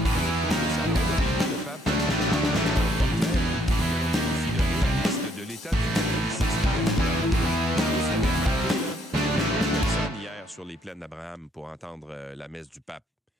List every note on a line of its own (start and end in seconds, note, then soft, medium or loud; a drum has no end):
0.05 0.15 A1 medium
0.05 0.15 A2 loud
0.05 0.14 E3 loud
0.05 kick loud
0.05 open hi-hat medium
0.15 0.48 E2 loud
0.15 0.50 E3 medium
0.15 0.50 B3 loud
0.15 0.50 E4 loud
0.49 0.82 D#2 loud
0.49 0.84 D#3 medium
0.49 0.84 A#3 medium
0.49 0.85 D#4 loud
0.49 snare loud
0.49 open hi-hat medium
0.84 0.95 A1 medium
0.84 0.95 A2 medium
0.84 0.95 E3 medium
0.95 1.17 E2 medium
0.95 1.18 E3 medium
0.95 1.19 B3 medium
0.95 1.18 E4 loud
0.95 kick loud
0.95 open hi-hat medium
1.18 1.40 C2 medium
1.18 1.41 C3 loud
1.18 1.42 G3 loud
1.18 1.42 C4 loud
1.18 kick loud
1.40 muted distorted electric guitar stroke medium
1.40 snare loud
1.40 open hi-hat medium
1.86 2.08 D2 medium
1.86 2.09 D3 medium
1.86 2.09 A3 loud
1.86 2.10 D4 loud
1.86 snare medium
1.98 snare medium
2.09 2.31 A1 medium
2.09 2.32 A2 loud
2.09 2.32 E3 loud
2.09 2.32 A3 loud
2.09 snare medium
2.20 snare medium
2.32 2.54 D2 loud
2.32 2.55 D3 medium
2.32 2.55 A3 loud
2.32 2.55 D4 loud
2.32 snare medium
2.43 snare medium
2.54 2.76 A1 medium
2.54 2.78 A2 loud
2.54 2.78 E3 medium
2.54 2.79 A3 loud
2.54 snare loud
2.65 snare medium
2.75 2.99 A1 loud
2.75 3.01 E3 medium
2.75 kick loud
2.75 open hi-hat medium
2.79 3.01 A2 medium
2.79 3.02 A3 loud
3.00 3.09 C2 medium
3.00 3.12 C3 loud
3.00 3.12 G3 loud
3.00 kick loud
3.10 3.32 A1 medium
3.10 3.31 A2 medium
3.10 3.31 E3 medium
3.21 snare loud
3.21 open hi-hat medium
3.34 3.55 E2 loud
3.34 3.58 E3 loud
3.34 3.58 B3 medium
3.34 3.58 E4 loud
3.34 kick loud
3.56 3.67 A1 medium
3.56 3.70 A2 medium
3.60 3.70 E3 medium
3.68 3.79 A1 loud
3.68 3.81 A2 medium
3.68 3.80 E3 loud
3.68 kick loud
3.68 open hi-hat medium
3.79 4.12 E2 loud
3.79 4.14 E3 loud
3.79 4.14 B3 loud
3.79 4.15 E4 loud
4.13 4.46 D#2 loud
4.13 4.48 D#3 medium
4.13 4.48 A#3 loud
4.13 4.48 D#4 loud
4.13 snare loud
4.13 open hi-hat medium
4.48 4.57 A1 medium
4.48 4.59 A2 medium
4.48 4.58 E3 medium
4.58 4.80 E2 medium
4.58 4.82 E3 medium
4.58 4.82 B3 medium
4.58 4.82 E4 loud
4.58 kick loud
4.58 open hi-hat medium
4.82 5.03 C2 loud
4.82 5.05 C3 loud
4.82 5.06 G3 loud
4.82 5.06 C4 loud
4.82 kick loud
5.04 muted distorted electric guitar stroke medium
5.04 snare loud
5.04 open hi-hat medium
5.50 open hi-hat medium
5.72 6.26 A1 medium
5.72 6.30 A2 medium
5.72 6.30 E3 loud
5.72 6.31 A3 loud
5.72 kick loud
5.95 snare loud
5.95 open hi-hat medium
6.31 muted picked electric bass stroke soft
6.31 muted distorted electric guitar stroke medium
6.40 6.62 A1 medium
6.40 6.64 A2 loud
6.40 6.64 E3 medium
6.40 6.65 A3 loud
6.40 kick loud
6.40 open hi-hat medium
6.64 6.75 C2 loud
6.64 6.76 C3 loud
6.64 6.76 G3 loud
6.64 kick loud
6.75 6.97 A1 medium
6.75 6.94 A2 medium
6.75 6.95 E3 medium
6.86 snare loud
6.86 open hi-hat medium
6.97 7.19 E2 loud
6.97 7.20 E3 loud
6.97 7.21 B3 loud
6.97 7.22 E4 loud
6.97 kick loud
7.21 7.31 A1 medium
7.21 7.33 A2 medium
7.21 7.33 E3 medium
7.31 7.41 A1 medium
7.31 7.44 A2 loud
7.31 7.43 E3 loud
7.31 kick loud
7.31 open hi-hat medium
7.42 7.75 E2 loud
7.42 7.78 E3 medium
7.42 7.78 B3 loud
7.42 7.78 E4 loud
7.76 8.09 D#2 loud
7.76 8.12 D#3 loud
7.76 8.13 A#3 medium
7.76 8.13 D#4 loud
7.76 snare loud
7.76 open hi-hat medium
8.10 8.22 A1 medium
8.10 8.23 A2 medium
8.10 8.22 E3 medium
8.23 8.45 E2 loud
8.23 8.45 E3 medium
8.23 8.46 B3 medium
8.23 8.46 E4 loud
8.23 kick loud
8.23 open hi-hat medium
8.46 8.67 C2 loud
8.46 8.69 C3 loud
8.46 8.69 G3 loud
8.46 8.69 C4 loud
8.46 kick loud
8.69 muted distorted electric guitar stroke medium
8.69 snare loud
8.69 open hi-hat medium
9.14 9.36 D2 medium
9.14 9.36 D3 medium
9.14 9.36 A3 medium
9.14 9.37 D4 loud
9.14 snare medium
9.36 9.58 A1 loud
9.36 9.57 A2 loud
9.36 9.57 E3 loud
9.36 9.57 A3 loud
9.36 snare medium
9.57 9.81 D2 loud
9.57 9.80 D3 medium
9.57 9.81 A3 loud
9.57 9.82 D4 loud
9.57 snare loud
9.73 snare medium
9.80 10.05 A1 medium
9.80 10.00 A2 medium
9.80 10.01 E3 medium
9.80 10.01 A3 loud
9.80 10.02 C#4 loud
9.80 10.02 E4 loud
9.80 kick loud
9.80 crash medium
9.85 10.02 A4 loud